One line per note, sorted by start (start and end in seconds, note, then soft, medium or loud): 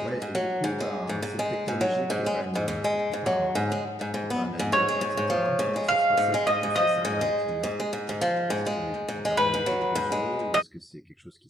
0.22 0.34 G#2 medium
0.35 0.63 F#3 medium
0.64 0.79 G#2 medium
0.80 1.08 G#3 medium
1.09 1.21 G#2 medium
1.22 1.38 G#2 medium
1.39 1.66 G#3 medium
1.68 1.80 G#2 medium
1.81 2.08 F#3 medium
2.10 2.25 G#2 loud
2.26 2.39 G#3 medium
2.55 2.67 G#2 medium
2.68 2.83 G#2 medium
2.84 3.12 G#3 medium
3.13 3.25 G#2 medium
3.26 3.54 F#3 medium
3.55 3.71 G#2 medium
3.72 3.83 G#3 medium
4.01 4.13 G#2 medium
4.14 4.29 G#2 medium
4.30 4.42 B3 medium
4.59 4.71 G#2 medium
4.72 4.87 G#2 medium
4.72 5.92 C#5 medium
4.88 5.00 G#3 medium
5.01 5.16 G#2 medium
5.17 5.29 G#2 medium
5.30 5.58 F3 medium
5.59 5.74 G#2 medium
5.76 6.16 G#3 medium
5.89 6.48 F5 loud
6.17 6.33 G#2 medium
6.34 6.45 G#3 medium
6.47 6.61 G#2 medium
6.47 6.74 D#5 medium
6.63 6.75 G#2 medium
6.76 7.03 F3 medium
6.76 9.05 D#5 medium
7.05 7.20 G#2 loud
7.21 7.62 G#3 medium
7.63 7.79 G#2 medium
7.80 7.91 G#3 medium
7.93 8.07 G#2 medium
8.09 8.21 G#2 medium
8.21 8.49 F3 medium
8.50 8.66 G#2 medium
8.66 9.07 G#3 medium
9.08 9.24 G#2 medium
9.25 9.36 G#3 medium
9.37 9.52 G#2 medium
9.37 10.54 B4 medium
9.54 9.66 G#2 medium
9.66 9.94 F#3 medium
9.95 10.11 G#2 medium
10.12 10.53 G#3 medium
10.54 10.63 G#2 medium
10.54 10.63 D#5 loud